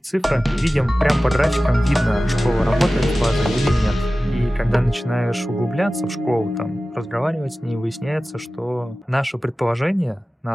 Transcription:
0.24 D#1 F#3 F4 G#4 D#5 F6, kick, closed hi-hat, riser, low woodblock
0.45 F#3 D#4 F4 A#4, snare
0.58 closed hi-hat
0.67 closed hi-hat
0.88 A#1 F#3 D#4 F4 A#4 C#6
1.01 high conga, low woodblock
1.10 D#6, snare, closed hi-hat
1.31 F#3 D#4 F4 A#4 F6, kick, closed hi-hat, high conga, low conga
1.43 closed hi-hat, low conga, low woodblock
1.53 D#6, closed hi-hat
1.65 low woodblock
1.74 F#3 D#4 F4 A#4 F6
1.87 closed hi-hat
1.95 F#6, kick, closed hi-hat, low woodblock
2.17 D#1 F#3 D#4 F4 A#4
2.29 closed hi-hat
2.38 closed hi-hat
2.59 F#1 F#3 D#4 F4 A#4
2.72 high conga, low woodblock
2.81 snare, closed hi-hat
3.02 F#3 D#4 F4 A#4, snare, closed hi-hat, high conga, low conga
3.15 closed hi-hat, low conga
3.24 closed hi-hat
3.45 D#1 F#3 D#4 F4 A#4, kick
3.58 closed hi-hat
3.67 D#1 F#3 D#4 F4 A#4 F5 D#6, kick, crash
4.74 cross-stick

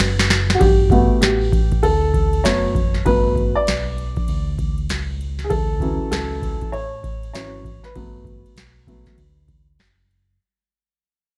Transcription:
Already playing: F#3 A3 B3
0.00 F#1, snare, hi-hat pedal, ride
0.20 snare
0.31 snare, ride
0.50 snare
0.55 F#4
0.60 G1 G4, kick, ride
0.90 A3 B3 F#4, kick, ride
1.11 muted fingered electric bass stroke
1.21 A1 G4, snare, hi-hat pedal, ride
1.53 kick, ride
1.72 kick, ride
1.83 D2 A4, ride
2.14 kick, ride
2.33 ride
2.44 F#1 F#3 A3 B3 C#5, snare, hi-hat pedal, ride
2.75 kick, ride
2.94 snare, ride
3.05 G1 F#3 A3 B3 B4, kick, ride
3.35 kick, ride
3.55 D5
3.67 B1, snare, hi-hat pedal, ride
3.98 ride
4.16 muted fingered electric bass stroke, kick, ride
4.28 D2, ride
4.59 kick, ride
4.78 ride
4.90 C#2, snare, hi-hat pedal, ride
5.21 ride
5.39 snare, ride
5.45 G#4
5.50 D2 A4, kick, ride
5.80 E3 F#3 C#4, kick, ride
6.01 muted fingered electric bass stroke
6.11 C#2 A4, snare, hi-hat pedal, ride
6.42 kick, ride
6.62 kick, ride
6.72 A1 C#5, ride
7.04 kick, ride
7.23 ride
7.33 G#1 E3 F#3 C#4 C#5, snare, hi-hat pedal, ride
7.64 kick, ride
7.83 B4, snare, ride
7.95 G1 F#3 A3 B3, kick, ride
8.25 kick, ride
8.45 muted fingered electric bass stroke, ride
8.56 B1, snare, hi-hat pedal, ride
8.87 F#3 A3 B3, kick, ride
9.06 kick, snare, ride
9.17 D2, ride
9.48 kick, ride
9.79 F#1, snare, hi-hat pedal, ride
10.11 ride

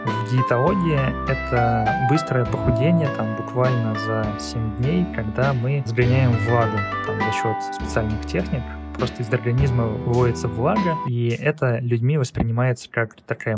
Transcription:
Already playing: G1
0.07 G3 A3 D4 G4 B4, snare, ride
0.38 C5
0.67 C2 C3 E3 G3 C4 E4, kick, ride
0.97 D5
1.26 E3 G3 C4 E4 E5, ride
1.55 G3 C4 E4 F#5
1.86 E3 G3 C4 E4 G5, snare, ride
2.15 G3 C4 E4 E5
2.45 A1 A2 E3 A3 C#4 E4, kick, ride
3.04 E3 A3 C#4 E4 C#5, ride
3.63 E3 A3 C#4 E4 C#5, snare, ride
3.95 D5
4.23 D2 D3 A3 D4 F#4, kick, ride
4.83 D3 A3 D4 F#4, ride
5.13 A3 D4 F#4
5.42 D3 A3 D4 F#4, snare, ride
6.01 G1 G2 D3 G3 B3 D4 G4, kick, crash
6.33 E5
6.48 D5
6.61 G3 B3 D4 G4 A4, ride
6.77 E5
6.91 G3 B3 D4 G4 D5
7.06 A4
7.20 G3 B3 D4 G4 B4, snare, ride
7.80 D2 D3 A3 D4 F#4, kick, ride
8.10 ride
8.39 D3 A3 D4 F#4, ride
8.99 D3 A3 D4 F#4, snare, ride
9.29 A3 D4 F#4
9.58 E2 B2 E3 G3 B3 G4, kick, ride
10.17 E3 G3 B3 G4, ride
10.76 E3 G3 B3 G4 B5, snare, ride

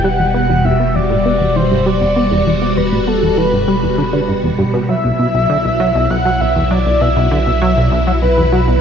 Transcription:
Already playing: E1 B2 G3
0.04 G3 F#4 F#5
0.19 E2
0.34 B3 F#5
0.49 E2
0.65 E2 E5
0.80 B3
0.95 E2 D5
1.10 A2
1.25 B3 D5
1.41 E2
1.56 E3 C5
1.71 G2
1.86 G3 D5
2.01 E2
2.16 B3
2.31 E2
2.47 E2 D5
2.62 B3
2.77 E2 B4
2.92 A2
3.07 B3 A4
3.22 E2
3.38 E3 B4
3.53 G2
3.68 G3
3.83 E2
3.98 D3
4.13 D3
4.28 G2
4.43 E2
4.58 G2
4.74 B2
4.89 B1 B2 F#3 E4 E5
5.04 B1
5.19 B2
5.34 B1
5.49 D3
5.65 B1
5.80 F#3
5.95 B1
6.10 B1 F#5
6.25 F#3
6.40 B1 E5
6.56 E2
6.71 F#3 D5
6.86 B1
7.01 B2 E5
7.16 B1
7.31 D3 E5
7.46 B1
7.62 F#3
7.77 B1
7.92 B1
8.07 F#3
8.22 B1 B4
8.37 E2
8.52 F#3
8.68 B1

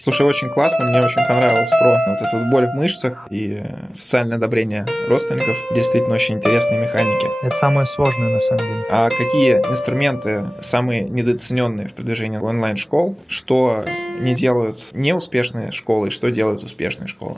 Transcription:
0.12 D5
0.64 E5
0.72 E5
0.80 E5
0.87 E5
0.94 E5
1.02 E5
1.18 F5
1.25 F5
1.33 F5
1.42 F5
1.49 F5
1.56 F5
1.72 E5
2.24 F5
4.87 A#4
5.40 C5
6.45 D5
6.98 C5
7.51 D5
8.05 C5
8.59 A#4
9.10 C5
9.64 D5
13.86 F4

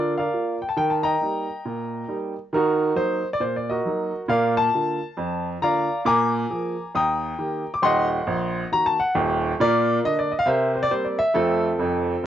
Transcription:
Already playing: D3 F4 A#4 D5
0.18 A#4 D5 F5
0.33 A#3 F4
0.62 G5
0.69 A5
0.76 D#3 G5
0.90 A5
1.03 D#5 G5 A#5
1.21 G3 A#3 D#4
1.65 A#2
2.08 G3 A#3 D#4
2.53 D#3 D#4 F#4 A#4
2.96 F#3 A#3 D#4 C5
3.33 D5
3.40 A#2 C5
3.56 D5
3.70 F#4 A#4 D#5
3.86 F#3 A#3 D#4
4.29 A#2 A#4 D5 F5
4.57 A5
4.74 D3 A#3 F4
5.17 F2
5.62 D3 A#3 F4 D5 F5 A#5
6.05 A#2 G#5 A#5 D6
6.50 F3 A#3 G#4
6.94 D#2 G5 A#5 D#6
7.38 D#3 A#3 G4
7.74 D6
7.82 D#1 D#2 D#5 F#5 C6
8.27 A#1
8.72 D#3 A#3 F#4 A#5
8.86 A5
9.00 F#5
9.15 D#1 D#2
9.60 A#2 F4 A#4 D5
10.04 D3 A#3 D4 D#5
10.19 D5
10.32 D#5
10.39 F5
10.46 C3 A#4 C5 E5
10.76 C5
10.83 D5
10.91 G3 A#3 C4 C5
11.05 D5
11.19 E5
11.34 F2 A3 C4 F4 A4
11.78 F1 F2

